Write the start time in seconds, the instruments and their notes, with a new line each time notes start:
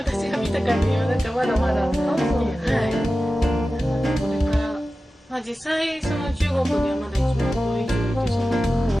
0.06 upright bass D#2, kick, ride
0.10 trombone A#2 G3
0.32 trombone C3 A3, snare
0.44 upright bass F2, trombone A#2, kick, hi-hat pedal, ride
0.48 trombone G3
0.68 hollow-body jazz guitar D#3 G3 A#3 D4, snare, ride
0.81 upright bass G2, trombone D#3 C4, kick, ride
1.18 upright bass D#2, kick, hi-hat pedal, ride
1.42 hollow-body jazz guitar D3 A3 C4 F#4, trombone D3, ride
1.46 trombone A#3
1.55 upright bass D2, trombone F#3 C4, kick, ride
1.92 upright bass D#2, trombone F#3 D4, kick, hi-hat pedal, ride
2.17 hollow-body jazz guitar D3 A3 C4 F#4, trombone D3 A#3, snare, ride
2.30 upright bass D2
2.67 upright bass A1, trombone C3 A3, kick, hi-hat pedal, ride
2.91 hollow-body jazz guitar F3 A#3 D4, muted upright bass stroke, snare, ride
3.04 upright bass G1, trombone D3 A#3, kick, ride
3.42 upright bass D2, hollow-body jazz guitar F3 A#3 D4, kick, hi-hat pedal, ride
3.68 trombone D3 A#3
3.79 upright bass C2, trombone D#3 C4, kick, ride
4.03 hollow-body jazz guitar D#3 A#3 D4, snare
4.16 upright bass D#2, trombone G3 D4, kick, hi-hat pedal, ride
4.40 kick, ride
4.53 kick, crash
6.03 upright bass G2, hollow-body jazz guitar F3 A#3 D4, kick, ride
6.15 upright bass F2
6.27 upright bass D2
6.40 upright bass F2, kick, hi-hat pedal, ride
6.65 snare, ride
6.69 trombone D4
6.77 upright bass D2
7.15 upright bass C2, trombone C4, kick, hi-hat pedal, ride
7.35 hollow-body jazz guitar F3 A#3, trombone A#3, ride
7.40 trombone C4, hollow-body jazz guitar D4
7.52 upright bass A#1, trombone A#3, kick, ride
7.88 upright bass A1, hollow-body jazz guitar F3 A#3 D4, kick, hi-hat pedal, ride
8.15 trombone C4
8.26 upright bass G1, trombone A#3, kick, ride
8.39 snare
8.51 hollow-body jazz guitar F3 A#3 D4, snare
8.64 upright bass F1, kick, hi-hat pedal, ride
8.88 trombone G3, snare